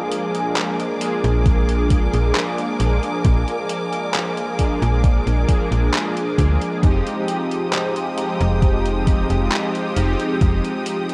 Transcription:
Already playing: analog polysynth F3 G#3 A#3 D4 G#4, string section A#4 G#5 D6
0.12 closed hi-hat
0.35 closed hi-hat
0.56 clap, closed hi-hat
0.80 closed hi-hat
0.99 analog polysynth F3 G#3 A#3 D4 G#4, closed hi-hat
1.24 fm bass A#1, closed hi-hat
1.46 kick, closed hi-hat
1.69 closed hi-hat
1.90 kick, closed hi-hat
2.13 fm bass A#1, closed hi-hat
2.35 clap, closed hi-hat
2.58 closed hi-hat
2.79 fm bass A#1, analog polysynth F3 G#3 A#3 D4 G#4, closed hi-hat
3.03 closed hi-hat
3.23 fm bass A#1, analog polysynth F3 G#3 A#3 D4 G#4, kick, closed hi-hat
3.48 closed hi-hat
3.69 closed hi-hat
3.93 closed hi-hat
4.14 clap, closed hi-hat
4.37 closed hi-hat
4.58 analog polysynth F3 G#3 A#3 D4 G#4, kick, closed hi-hat
4.82 fm bass A#1, closed hi-hat
5.04 kick, closed hi-hat
5.27 fm bass A#1, closed hi-hat
5.48 analog polysynth F3 G#3 A#3 D4 G#4, kick, closed hi-hat
5.72 fm bass A#1, closed hi-hat
5.94 clap, closed hi-hat
6.17 closed hi-hat
6.38 fm bass D2, analog polysynth F3 G#3 A#3 D4 G#4, kick, closed hi-hat
6.61 closed hi-hat
6.81 fm bass F1, analog polysynth F3 G#3 C4 D#4 G4, string section G#3 G5 D#6, kick, closed hi-hat
7.07 closed hi-hat
7.28 closed hi-hat
7.51 closed hi-hat
7.73 clap, closed hi-hat
7.96 closed hi-hat
8.16 analog polysynth F3 G#3 C4 D#4 G4, closed hi-hat
8.41 fm bass F1, closed hi-hat
8.62 kick, closed hi-hat
8.86 closed hi-hat
9.07 kick, closed hi-hat
9.30 fm bass F1, closed hi-hat
9.52 clap, closed hi-hat
9.75 closed hi-hat
9.96 fm bass F1, analog polysynth F3 G#3 C4 D#4 G4, closed hi-hat
10.20 closed hi-hat
10.40 fm bass F1, analog polysynth F3 G#3 C4 D#4 G4, kick, closed hi-hat
10.64 closed hi-hat
10.86 closed hi-hat
11.09 closed hi-hat

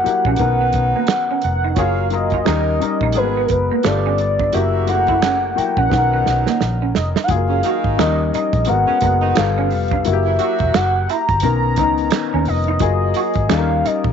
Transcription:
Already playing: upright piano F#3 A#3 E4 G4, soft synth lead F#5
0.04 upright piano F#3 A#3 E4 G4, muted fingered electric bass stroke, muted clean electric guitar stroke, closed hi-hat
0.25 fingered electric bass A#1, clean electric guitar C#4, kick
0.36 upright piano D#3 B3 C#4, saxophone section F#3 D#4 B4, kick, closed hi-hat
0.40 fingered electric bass B1, upright piano A#4
0.61 clean electric guitar B3
0.73 fingered electric bass B1, muted clean electric guitar stroke, kick, closed hi-hat
0.96 clean electric guitar A#3
1.07 finger snap, snare, closed hi-hat
1.31 clean electric guitar C#4
1.42 fingered electric bass F1, soft synth lead F#5, muted clean electric guitar stroke, closed hi-hat
1.64 clean electric guitar D#4
1.76 fingered electric bass F#1, upright piano F#3 A#3 F4 G#4, saxophone section A#3 G#4 C#5, clean electric guitar F#4, soft synth lead F5, kick, closed hi-hat
2.10 upright piano F#3 A#3 F4 A#4, soft synth lead D#5, muted clean electric guitar stroke, closed hi-hat
2.30 clean electric guitar F4, kick, closed hi-hat
2.45 fingered electric bass D#2, upright piano G3 C#4 D#4 A#4, saxophone section G3 D#4 A#4, clean electric guitar D#4, finger snap, snare, closed hi-hat
2.80 upright piano G3 C#4 D#4 A#4, muted clean electric guitar stroke, closed hi-hat
3.01 fingered electric bass A#1, clean electric guitar D#4, kick
3.12 saxophone section D#3 B3 G#4, upright piano G#3 A#3 F#4 A#4, closed hi-hat
3.17 fingered electric bass G#1, soft synth lead B4
3.22 upright piano B3
3.37 clean electric guitar B3
3.45 soft synth lead A#4, closed hi-hat
3.50 fingered electric bass F#1, soft synth lead B4, muted clean electric guitar stroke, kick
3.71 clean electric guitar A#3
3.83 fingered electric bass G1, saxophone section D3 B3 G4, upright piano G3 A3 F4 A4, soft synth lead D5, finger snap, snare, closed hi-hat
3.91 upright piano B3
4.06 clean electric guitar C#4
4.18 muted clean electric guitar stroke, closed hi-hat
4.39 clean electric guitar D4, kick
4.53 fingered electric bass F#1, saxophone section C#3 A#3 F#4, upright piano F#3 A#3 E4 G4, clean electric guitar F#4, soft synth lead E5, closed hi-hat
4.87 upright piano F#3 A3 E4 F#4, soft synth lead F#5, muted clean electric guitar stroke, closed hi-hat
4.94 upright piano A#3
5.07 clean electric guitar E4, kick, closed hi-hat
5.22 clean electric guitar C#4, finger snap, snare, closed hi-hat
5.56 upright piano F#3 A#3 E4 F#4, soft synth lead G5, muted clean electric guitar stroke, muted fingered electric bass stroke, closed hi-hat
5.77 fingered electric bass A#1, clean electric guitar C#4, soft synth lead F#5, kick
5.89 fingered electric bass B1, saxophone section A#2 F#3 D#4, upright piano D#3 C#4 G#4 B4, kick, snare
5.98 upright piano A#4
6.13 clean electric guitar B3
6.26 fingered electric bass B1, muted clean electric guitar stroke, snare
6.46 clean electric guitar A#3, snare
6.61 fingered electric bass A#1, snare
6.82 clean electric guitar C#4
6.95 fingered electric bass F1, soft synth lead D#5, muted clean electric guitar stroke, snare
7.16 clean electric guitar D#4, snare
7.24 soft synth lead F#5
7.28 fingered electric bass F#1, upright piano F#3 G#3 F4 G#4, soft synth lead F5, kick, closed hi-hat
7.36 upright piano A#3
7.50 saxophone section C#3 C#4
7.63 saxophone section D#3 D#4, clean electric guitar F#4, closed hi-hat
7.84 fingered electric bass G#1, kick
7.97 fingered electric bass D#2, upright piano F3 C#4 D#4 A#4, soft synth lead D#5, finger snap, snare, closed hi-hat
8.04 upright piano G3
8.34 clean electric guitar D#4, soft synth lead D#5, muted fingered electric bass stroke, closed hi-hat
8.53 fingered electric bass A#1, kick, closed hi-hat
8.65 upright piano G#3 B3 F#4 A#4, closed hi-hat
8.69 fingered electric bass G#1, soft synth lead F#5
8.87 saxophone section C#3 C#4, muted fingered electric bass stroke
9.01 fingered electric bass F#1, upright piano G#3 B3 F#4 A#4, clean electric guitar B3, kick, closed hi-hat
9.21 saxophone section D#3 D#4
9.35 fingered electric bass G1, upright piano G3 B3 F4 A4, soft synth lead F5, finger snap, snare, closed hi-hat
9.58 clean electric guitar C#4
9.70 fingered electric bass F1, muted clean electric guitar stroke, open hi-hat
9.88 kick, closed hi-hat
9.93 clean electric guitar D4
10.05 fingered electric bass F#1, upright piano F#3 A#3 E4 F#4, soft synth lead E5, closed hi-hat
10.13 upright piano G4
10.25 saxophone section E3 E4
10.39 saxophone section F#3 F#4, clean electric guitar F#4, closed hi-hat
10.59 fingered electric bass E1, kick, closed hi-hat
10.74 fingered electric bass F#1, soft synth lead F#5, finger snap, snare, closed hi-hat
11.09 clean electric guitar E4, soft synth lead A#5, closed hi-hat
11.29 fingered electric bass G1, kick, closed hi-hat
11.40 upright piano D#3 B3 C#4, kick, closed hi-hat
11.44 fingered electric bass B1, upright piano A#4
11.76 fingered electric bass C#2, upright piano D#3 B3 C#4 D#4, clean electric guitar B3, kick, closed hi-hat
11.98 closed hi-hat
12.11 finger snap, snare, closed hi-hat
12.34 fingered electric bass D#2, clean electric guitar C#4
12.45 fingered electric bass F1, soft synth lead D#5, muted clean electric guitar stroke, open hi-hat
12.64 closed hi-hat
12.68 clean electric guitar D#4
12.79 fingered electric bass F#1, upright piano F#3 A#3 F4 G#4, kick, closed hi-hat
13.14 clean electric guitar F#4, closed hi-hat
13.34 fingered electric bass G#1, kick, closed hi-hat
13.49 fingered electric bass D#2, upright piano G3 C#4 D#4 A4, soft synth lead F5, finger snap, snare, closed hi-hat
13.57 upright piano A#4
13.86 clean electric guitar D#4, soft synth lead D#5, closed hi-hat
14.04 fingered electric bass A#1, kick

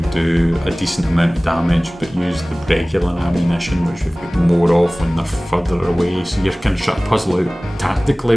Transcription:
0.03 fingered electric bass D#2, overdriven electric guitar F#3 C#4 D#4 A#4, clav F#3 C#4 F4, kick, closed hi-hat, muted conga
0.19 muted overdriven electric guitar stroke, closed hi-hat
0.35 clav D#3, muted overdriven electric guitar stroke, kick, closed hi-hat
0.52 fingered electric bass C#2, clav F#3 C#4 F4, overdriven electric guitar F#3 C#4 D#4 C5, snare, closed hi-hat
0.70 overdriven electric guitar F#3 C#4 D#4 A#4, snare, high conga
0.86 clav F#3 C#4 F4, muted fingered electric bass stroke, muted overdriven electric guitar stroke, closed hi-hat
1.02 fingered electric bass D#2, clav D#3, overdriven electric guitar F#3 C#4 D#4 A#4, kick, closed hi-hat
1.18 clav F#3 C#4 F4, muted overdriven electric guitar stroke, snare, closed hi-hat
1.36 fingered electric bass D#2, muted overdriven electric guitar stroke, kick, closed hi-hat, muted conga
1.51 clav F#3 C#4 F4, overdriven electric guitar F#3 C#4 D#4 A#4, closed hi-hat
1.68 clav D#3, fingered electric bass D#3, horn section A#3 F#4 C#5, muted overdriven electric guitar stroke, kick, closed hi-hat, muted conga
1.84 clav F#3 C#4 F4, muted overdriven electric guitar stroke, snare, closed hi-hat
2.02 muted overdriven electric guitar stroke, snare, high conga
2.17 clav F#3 C#4 F4, horn section A#3 F#4 C#5, closed hi-hat
2.34 fingered electric bass D#2, clav D#3, overdriven electric guitar F#3 C#4 D#4 A#4, open hi-hat, high conga
2.50 fingered electric bass D2, clav F#3 C#4 F4, muted overdriven electric guitar stroke, snare, closed hi-hat
2.66 fingered electric bass D#2, clav F#3 C#4 F4, overdriven electric guitar F#3 C#4 D#4 A#4, kick, closed hi-hat, muted conga
2.84 muted overdriven electric guitar stroke, closed hi-hat
3.00 clav D#3, muted overdriven electric guitar stroke, kick, closed hi-hat
3.17 fingered electric bass C#2, clav F#3 C#4 F4, overdriven electric guitar F#3 C#4 D#4 C5, snare, closed hi-hat
3.34 overdriven electric guitar F#3 C#4 D#4 A#4, snare, high conga
3.49 clav F#3 C#4 F4, muted overdriven electric guitar stroke, muted fingered electric bass stroke, closed hi-hat
3.66 fingered electric bass D#2, clav D#3, overdriven electric guitar F#3 C#4 D#4 A#4, kick, closed hi-hat, low conga
3.82 clav F#3 C#4 F4, muted overdriven electric guitar stroke, snare, closed hi-hat
4.00 fingered electric bass D#2, muted overdriven electric guitar stroke, kick, closed hi-hat
4.16 clav F#3 C#4 F4, overdriven electric guitar F#3 C#4 D#4 A#4, closed hi-hat
4.33 clav D#3, fingered electric bass D#3, horn section A#3 F#4 C#5, muted overdriven electric guitar stroke, kick, closed hi-hat, muted conga
4.50 clav F#3 C#4 F4, muted overdriven electric guitar stroke, snare, closed hi-hat
4.66 muted overdriven electric guitar stroke, snare, high conga
4.82 clav F#3 C#4 F4, horn section A#3 F#4 C#5, muted overdriven electric guitar stroke, closed hi-hat
4.99 fingered electric bass D#2, overdriven electric guitar F#3 C#4 D#4 A#4, kick, open hi-hat, high conga
5.15 fingered electric bass G1, clav D#3, muted overdriven electric guitar stroke, snare, closed hi-hat
5.32 fingered electric bass G#1, overdriven electric guitar G#3 C4 F#4 A#4, clav A#3 C4 F#4, kick, closed hi-hat, muted conga
5.49 muted overdriven electric guitar stroke, closed hi-hat
5.65 clav G#2 D#3, muted overdriven electric guitar stroke, kick, closed hi-hat
5.81 fingered electric bass F#1, overdriven electric guitar G#3 C4 F#4 C5, clav A#3 C4 F#4, snare, closed hi-hat
5.97 overdriven electric guitar G#3 C4 F#4 A#4, snare, high conga
6.15 clav A#3 C4 F#4, muted overdriven electric guitar stroke, muted fingered electric bass stroke, closed hi-hat
6.31 fingered electric bass G#1, clav G#2 D#3, overdriven electric guitar G#3 C4 F#4 A#4, kick, closed hi-hat
6.48 clav A#3 C4 F#4, muted overdriven electric guitar stroke, snare, closed hi-hat
6.64 fingered electric bass G#1, muted overdriven electric guitar stroke, kick, closed hi-hat, muted conga
6.81 overdriven electric guitar G#3 C4 F#4 A#4, clav A#3 C4 F#4, closed hi-hat
6.97 clav G#2 D#3, fingered electric bass G#2, horn section F#3 D#4 C5, muted overdriven electric guitar stroke, kick, closed hi-hat, muted conga
7.12 clav A#3 C4 F#4, muted overdriven electric guitar stroke, snare, closed hi-hat
7.29 muted overdriven electric guitar stroke, snare, high conga
7.46 horn section F#3 D#4 C5, clav A#3 C4 F#4, muted overdriven electric guitar stroke, closed hi-hat
7.63 fingered electric bass G#1, clav G#2 D#3, overdriven electric guitar G#3 C4 F#4 A#4, open hi-hat, high conga
7.79 fingered electric bass G1, clav A#3 C4 F#4, muted overdriven electric guitar stroke, snare, closed hi-hat
7.96 fingered electric bass G#1, overdriven electric guitar G#3 C4 F#4 A#4, clav A#3 C4 F#4, kick, closed hi-hat, muted conga
8.11 muted overdriven electric guitar stroke, closed hi-hat

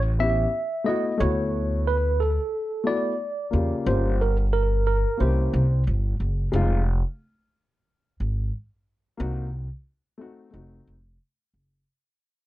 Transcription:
Already playing: upright bass A1
0.19 grand piano B3 C#4 E4, tine electric piano E5
0.23 grand piano G4
0.84 grand piano A3 B3 E4 F#4, tine electric piano D#5
1.18 upright bass D2, grand piano A3 B3 E4 F#4, tine electric piano C#5
1.87 tine electric piano B4
2.20 tine electric piano A4
2.84 grand piano A3 B3 E4 F#4, tine electric piano D5
3.51 upright bass E2, grand piano C#3 A#3 F4
3.55 grand piano G4
3.85 upright bass G1, grand piano A#3 C#4 F4 G4, tine electric piano C5
4.21 tine electric piano A#4
4.53 tine electric piano A#4
4.87 tine electric piano A#4
5.17 upright bass C2, grand piano A#3 C#4 E4, tine electric piano C5
5.21 grand piano G4
5.53 upright bass C2
5.87 upright bass G1
6.20 upright bass F#1
6.52 upright bass F1, grand piano G#3 C4 D#4 F4
8.20 upright bass G#1
9.17 upright bass C2, grand piano A#3 C4 D#4 F#4
10.18 grand piano A3 C4 D#4 F#4
10.51 upright bass F1, grand piano A3 C4 D#4 F#4
10.87 upright bass F1
11.54 upright bass F#1

